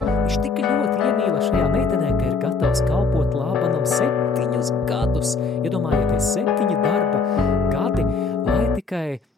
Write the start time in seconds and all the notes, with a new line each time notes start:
0.06 G#1 G#3 G#4 B4 D5 F#5
0.62 G#3 G#4 B4 D5 F#5
0.99 G#3 G#4 B4 D5 E5
1.53 F#1 F#3 C#4 G#4 A4 E5
1.90 muted fingered electric bass stroke
2.09 A1
2.62 B1 B2 B3 A4 C#5 D5
3.54 B2 B3 A4 C#5 D5
3.91 B2 B3 A4 C#5 D5
4.82 muted fingered electric bass stroke
5.02 B1
5.91 G#1 G#3 G#4 B4 D5 F#5
6.47 G#3 G#4 B4 D5 G#5
6.83 G#3 G#4 B4 D5 F#5
7.37 F#1 F#3 C#4 G#4 A4 E5
7.75 muted fingered electric bass stroke
7.94 A1
8.47 B1 B2 B3 A4 C#5 D5